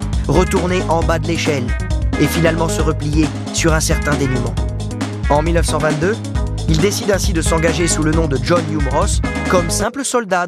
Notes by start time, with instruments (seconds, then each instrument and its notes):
Already playing: reed electric piano G#3
0.02 picked electric bass G#1, closed hi-hat
0.13 kick, closed hi-hat
0.24 closed hi-hat
0.35 picked electric bass D#2, reed electric piano G#3, muted trumpet G#4, kick, closed hi-hat
0.46 muted trumpet G#4, closed hi-hat
0.57 synth stab G#3 B3 F#4, snare, clap, closed hi-hat
0.69 picked electric bass G#1, muted trumpet F#4, closed hi-hat
0.79 reed electric piano G#3, snare, closed hi-hat
0.91 reed electric piano F#3, closed hi-hat
1.02 picked electric bass G#1, synth stab G#3 B3 D#4, kick, closed hi-hat
1.13 closed hi-hat
1.24 reed electric piano G#3, closed hi-hat
1.35 picked electric bass G#2, reed electric piano B3, closed hi-hat
1.46 snare, clap, closed hi-hat
1.58 reed electric piano G#3, closed hi-hat
1.68 muted trumpet D#4, kick, closed hi-hat
1.80 picked electric bass G#1, reed electric piano F#3, muted trumpet D#4, closed hi-hat
1.90 reed electric piano D#4, kick, closed hi-hat
2.02 kick, closed hi-hat
2.13 picked electric bass D#2, synth stab G#3 B3 D#4, muted trumpet G#4, snare, closed hi-hat
2.24 synth stab G#3 B3 D#4, snare, closed hi-hat
2.35 reed electric piano B3, snare, clap, closed hi-hat
2.46 picked electric bass G#1, reed electric piano G#3, snare, closed hi-hat
2.57 reed electric piano G#3, closed hi-hat
2.69 reed electric piano G#3, closed hi-hat
2.79 picked electric bass G#1, synth stab G#3 B3 D#4, reed electric piano G#3, kick, closed hi-hat
2.91 closed hi-hat
3.02 closed hi-hat
3.13 picked electric bass G#2, reed electric piano G#3, kick, closed hi-hat
3.24 snare, clap, closed hi-hat
3.35 snare, closed hi-hat
3.46 reed electric piano G#3, snare, closed hi-hat
3.58 picked electric bass G#1, closed hi-hat
3.68 kick, closed hi-hat
3.80 closed hi-hat
3.91 picked electric bass D#2, reed electric piano G#3, muted trumpet G#4, kick, closed hi-hat
4.02 muted trumpet G#4, closed hi-hat
4.12 synth stab G#3 B3 F#4, snare, clap, closed hi-hat
4.24 picked electric bass G#1, muted trumpet F#4, closed hi-hat
4.35 reed electric piano G#3, snare, closed hi-hat
4.46 reed electric piano F#3, closed hi-hat
4.57 picked electric bass G#1, synth stab G#3 B3 D#4, kick, closed hi-hat
4.69 closed hi-hat
4.79 reed electric piano G#3, closed hi-hat
4.91 picked electric bass G#2, reed electric piano B3, closed hi-hat
5.01 snare, clap, closed hi-hat
5.13 reed electric piano G#3, closed hi-hat
5.24 muted trumpet C#4, kick, closed hi-hat
5.35 picked electric bass G#1, reed electric piano F#3, muted trumpet C#4, closed hi-hat
5.46 reed electric piano D#4, kick, closed hi-hat
5.58 kick, closed hi-hat
5.68 picked electric bass G#1, synth stab G#3 B3 D#4, reed electric piano B3, closed hi-hat
5.80 reed electric piano F#3, synth stab G#3 B3 D#4, snare, closed hi-hat
5.90 snare, clap, closed hi-hat
6.02 picked electric bass G#2, snare, closed hi-hat
6.13 closed hi-hat
6.24 reed electric piano C#4, closed hi-hat
6.35 picked electric bass G#1, reed electric piano G#3, synth stab G#3 B3 D#4, kick, closed hi-hat
6.47 closed hi-hat
6.58 closed hi-hat
6.68 picked electric bass G#2, reed electric piano G#3, kick, closed hi-hat
6.79 snare, clap, closed hi-hat
6.91 snare, closed hi-hat
7.02 reed electric piano G#3, snare, closed hi-hat
7.13 picked electric bass G#1, closed hi-hat
7.24 kick, closed hi-hat
7.36 closed hi-hat
7.46 picked electric bass D#2, reed electric piano G#3, muted trumpet G#4, kick, closed hi-hat
7.57 muted trumpet G#4, closed hi-hat
7.68 synth stab G#3 B3 F#4, snare, clap, closed hi-hat
7.79 picked electric bass G#1, muted trumpet F#4, closed hi-hat
7.91 reed electric piano G#3, snare, closed hi-hat
8.02 reed electric piano F#3, closed hi-hat
8.13 picked electric bass G#1, synth stab G#3 B3 D#4, kick, closed hi-hat
8.24 closed hi-hat
8.35 reed electric piano G#3, closed hi-hat
8.46 picked electric bass G#2, reed electric piano B3, closed hi-hat
8.57 snare, clap, closed hi-hat
8.69 reed electric piano G#3, closed hi-hat
8.79 muted trumpet D#4, kick, closed hi-hat
8.91 picked electric bass G#1, reed electric piano F#3, muted trumpet D#4, closed hi-hat
9.02 reed electric piano D#4, kick, closed hi-hat
9.13 kick, closed hi-hat
9.24 picked electric bass D#2, synth stab G#3 B3 D#4, muted trumpet G#4, snare, closed hi-hat
9.35 synth stab G#3 B3 D#4, snare, closed hi-hat
9.46 reed electric piano B3, snare, clap, closed hi-hat
9.57 picked electric bass G#1, reed electric piano G#3, snare, closed hi-hat
9.68 reed electric piano G#3, closed hi-hat
9.80 reed electric piano G#3, closed hi-hat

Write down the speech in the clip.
retourner en bas de l'échelle et finalement se replier sur un certain dénuement. En 1922, il décide ainsi de s'engager sous le nom de John Hume Ross comme simple soldat